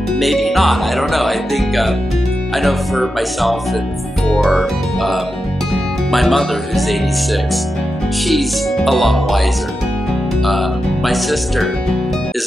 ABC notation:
X:1
M:4/4
L:1/16
Q:"Swing 16ths" 1/4=117
K:Blyd
V:1 name="Steel-string acoustic guitar"
F2 c2 B A3 A3 G3 F2 | E F3 D8- D2 z2 | A2 c2 B A3 A3 G3 F2 | E F3 D8- D2 z2 |
F2 c3 B3 A3 A G4 | F8- F2 F4 d2 |]
V:2 name="Nylon-string guitar"
[G,B,DF]3 [B,DF] [G,B,DF]2 [G,B,DF] [B,DF]2 [B,DF] [G,B,DF]2 [G,B,DF]2 [B,,F,CDF]2- | [B,,F,CDF]3 [CDF] [B,,F,CDF]2 [F,CDF] [CDF]2 [CDF] [F,CDF] [CDF] [B,,F,CDF]3 [CDF] | [F,,C,F,A,CF]3 [F,A,CF] [F,,C,F,A,CF]2 [F,A,CF] [F,A,CF]2 [F,A,CF] [F,A,CF]2 [F,,C,F,A,CF]3 [F,A,CF] | [D,F,A,CF]3 [A,CF] [D,F,A,CF]2 [F,A,CF] [A,CF]2 [A,CF] [F,A,CF]2 [D,F,A,CF]2 [G,B,DF]2- |
[G,B,DF]3 [B,DF] [G,B,DF]2 [G,B,DF] [B,DF]2 [B,DF] [G,B,DF] [B,DF] [G,B,DF]2 [B,,D,F,B,CF]2- | [B,,D,F,B,CF]3 [F,B,CF] [B,,D,F,B,CF]2 [F,B,CF] [F,B,CF]2 [F,B,CF] [F,B,CF] [F,B,CF] [B,,D,F,B,CF]3 [F,B,CF] |]
V:3 name="Upright bass" clef=bass
G,,,4 D,,2 D,,2 B,,,2 G,,,2 G,,,2 B,,,2 | B,,,4 F,,,2 A,,,4 B,,,4 E,,,2 | F,,,4 C,,2 A,,,2 F,,,2 F,,,2 A,,,2 C,,2 | D,,4 A,,,2 C,,4 D,,4 G,,,2- |
G,,,4 D,,2 C,,2 B,,,2 G,,,2 G,,,2 B,,,2 | B,,,4 F,,,2 A,,,2 B,,, F,,, z A,,, B,,,2 E,,, z |]